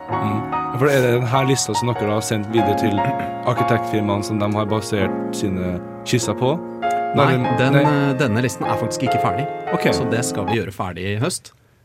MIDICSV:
0, 0, Header, 1, 2, 480
1, 0, Start_track
1, 0, Key_signature, -5, "minor"
1, 0, Tempo, 609137
1, 80, Time_signature, 4, 2, 24, 8
1, 8308, End_track
2, 0, Start_track
2, 0, Title_t, "Grand piano"
2, 0, Program_c, 0, 0
2, 0, Note_on_c, 0, 58, 43
2, 0, Note_on_c, 0, 61, 65
2, 0, Note_on_c, 0, 63, 51
2, 0, Note_on_c, 0, 73, 65
2, 0, Note_on_c, 0, 78, 67
2, 0, Note_on_c, 0, 82, 97
2, 68, Note_on_c, 0, 39, 63
2, 80, Note_on_c, 0, 51, 54
2, 83, Note_off_c, 0, 58, 0
2, 83, Note_off_c, 0, 61, 0
2, 83, Note_off_c, 0, 82, 0
2, 86, Note_off_c, 0, 78, 0
2, 87, Note_off_c, 0, 63, 0
2, 94, Note_on_c, 0, 54, 55
2, 94, Note_on_c, 0, 82, 72
2, 97, Note_on_c, 0, 78, 72
2, 103, Note_on_c, 0, 61, 66
2, 103, Note_on_c, 0, 85, 95
2, 389, Note_off_c, 0, 85, 0
2, 400, Note_off_c, 0, 78, 0
2, 402, Note_off_c, 0, 82, 0
2, 412, Note_on_c, 0, 78, 75
2, 413, Note_on_c, 0, 87, 95
2, 414, Note_on_c, 0, 82, 76
2, 539, Note_off_c, 0, 73, 0
2, 1041, Note_off_c, 0, 82, 0
2, 1047, Note_off_c, 0, 78, 0
2, 1053, Note_on_c, 0, 82, 69
2, 1055, Note_on_c, 0, 85, 91
2, 1058, Note_on_c, 0, 78, 68
2, 1068, Note_off_c, 0, 87, 0
2, 1125, Note_off_c, 0, 85, 0
2, 1365, Note_off_c, 0, 82, 0
2, 1376, Note_on_c, 0, 82, 94
2, 1520, Note_off_c, 0, 82, 0
2, 1529, Note_off_c, 0, 78, 0
2, 1536, Note_on_c, 0, 73, 61
2, 1540, Note_on_c, 0, 70, 68
2, 1541, Note_on_c, 0, 78, 87
2, 1970, Note_on_c, 0, 46, 59
2, 1979, Note_off_c, 0, 73, 0
2, 1981, Note_off_c, 0, 70, 0
2, 1981, Note_off_c, 0, 78, 0
2, 1997, Note_on_c, 0, 53, 56
2, 1998, Note_off_c, 0, 39, 0
2, 2003, Note_off_c, 0, 51, 0
2, 2010, Note_off_c, 0, 54, 0
2, 2015, Note_off_c, 0, 61, 0
2, 2027, Note_on_c, 0, 56, 59
2, 2027, Note_on_c, 0, 73, 68
2, 2027, Note_on_c, 0, 80, 95
2, 2031, Note_on_c, 0, 77, 65
2, 2054, Note_on_c, 0, 61, 68
2, 2329, Note_off_c, 0, 77, 0
2, 2330, Note_off_c, 0, 73, 0
2, 2341, Note_on_c, 0, 77, 69
2, 2342, Note_on_c, 0, 73, 74
2, 2344, Note_off_c, 0, 80, 0
2, 2345, Note_on_c, 0, 82, 106
2, 2783, Note_off_c, 0, 82, 0
2, 2789, Note_off_c, 0, 53, 0
2, 2801, Note_on_c, 0, 53, 47
2, 2803, Note_off_c, 0, 77, 0
2, 2811, Note_on_c, 0, 80, 72
2, 2815, Note_on_c, 0, 77, 74
2, 2817, Note_on_c, 0, 85, 100
2, 2824, Note_on_c, 0, 58, 50
2, 3219, Note_on_c, 0, 65, 48
2, 3262, Note_off_c, 0, 73, 0
2, 3456, Note_on_c, 0, 68, 49
2, 3548, Note_off_c, 0, 65, 0
2, 3691, Note_on_c, 0, 70, 52
2, 3823, Note_off_c, 0, 68, 0
2, 3906, Note_off_c, 0, 46, 0
2, 3918, Note_on_c, 0, 46, 61
2, 3920, Note_off_c, 0, 53, 0
2, 3931, Note_off_c, 0, 56, 0
2, 3932, Note_on_c, 0, 53, 57
2, 3936, Note_off_c, 0, 58, 0
2, 3943, Note_on_c, 0, 56, 59
2, 3944, Note_off_c, 0, 61, 0
2, 3956, Note_on_c, 0, 61, 73
2, 4024, Note_off_c, 0, 70, 0
2, 4873, Note_off_c, 0, 53, 0
2, 4884, Note_on_c, 0, 53, 45
2, 4908, Note_on_c, 0, 58, 51
2, 5340, Note_off_c, 0, 80, 0
2, 5342, Note_off_c, 0, 77, 0
2, 5376, Note_on_c, 0, 77, 89
2, 5377, Note_on_c, 0, 73, 58
2, 5381, Note_on_c, 0, 68, 61
2, 5451, Note_off_c, 0, 85, 0
2, 5810, Note_on_c, 0, 41, 52
2, 5821, Note_off_c, 0, 73, 0
2, 5823, Note_off_c, 0, 68, 0
2, 5837, Note_on_c, 0, 51, 46
2, 5843, Note_off_c, 0, 46, 0
2, 5846, Note_off_c, 0, 53, 0
2, 5856, Note_off_c, 0, 56, 0
2, 5858, Note_off_c, 0, 58, 0
2, 5862, Note_off_c, 0, 61, 0
2, 5865, Note_on_c, 0, 75, 62
2, 5865, Note_on_c, 0, 80, 94
2, 5866, Note_off_c, 0, 77, 0
2, 5866, Note_on_c, 0, 72, 65
2, 5867, Note_on_c, 0, 60, 44
2, 5899, Note_on_c, 0, 57, 54
2, 6153, Note_off_c, 0, 80, 0
2, 6169, Note_off_c, 0, 72, 0
2, 6172, Note_off_c, 0, 75, 0
2, 6181, Note_on_c, 0, 72, 68
2, 6181, Note_on_c, 0, 81, 94
2, 6184, Note_on_c, 0, 75, 70
2, 6745, Note_off_c, 0, 81, 0
2, 6784, Note_on_c, 0, 79, 64
2, 6793, Note_off_c, 0, 51, 0
2, 6804, Note_on_c, 0, 51, 47
2, 6806, Note_off_c, 0, 75, 0
2, 6807, Note_off_c, 0, 72, 0
2, 6814, Note_off_c, 0, 79, 0
2, 6815, Note_on_c, 0, 53, 44
2, 6818, Note_on_c, 0, 75, 58
2, 6818, Note_on_c, 0, 80, 84
2, 6819, Note_on_c, 0, 72, 57
2, 6888, Note_off_c, 0, 80, 0
2, 7140, Note_on_c, 0, 68, 67
2, 7142, Note_on_c, 0, 69, 62
2, 7143, Note_on_c, 0, 77, 89
2, 7608, Note_off_c, 0, 69, 0
2, 7609, Note_off_c, 0, 75, 0
2, 7619, Note_on_c, 0, 78, 84
2, 7620, Note_on_c, 0, 69, 63
2, 7621, Note_on_c, 0, 75, 62
2, 7627, Note_off_c, 0, 77, 0
2, 7740, Note_off_c, 0, 72, 0
2, 7744, Note_off_c, 0, 41, 0
2, 7756, Note_on_c, 0, 41, 59
2, 7759, Note_off_c, 0, 51, 0
2, 7769, Note_off_c, 0, 53, 0
2, 7770, Note_on_c, 0, 51, 58
2, 7772, Note_off_c, 0, 60, 0
2, 7783, Note_off_c, 0, 57, 0
2, 7784, Note_on_c, 0, 60, 56
2, 7795, Note_on_c, 0, 57, 68
2, 8059, Note_off_c, 0, 68, 0
2, 8255, Note_on_c, 0, 80, 89
2, 8270, Note_off_c, 0, 78, 0
2, 8308, Note_off_c, 0, 41, 0
2, 8308, Note_off_c, 0, 51, 0
2, 8308, Note_off_c, 0, 57, 0
2, 8308, Note_off_c, 0, 60, 0
2, 8308, Note_off_c, 0, 69, 0
2, 8308, Note_off_c, 0, 75, 0
2, 8308, Note_off_c, 0, 80, 0
2, 8308, End_track
0, 0, End_of_file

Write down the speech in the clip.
Mm. For er det denne lista som dere har sendt videre til arkitektfirmaene som de har basert sine skisser på? Nei, den, nei. eh, denne listen er faktisk ikke ferdig, okay. så det skal vi gjøre ferdig i høst.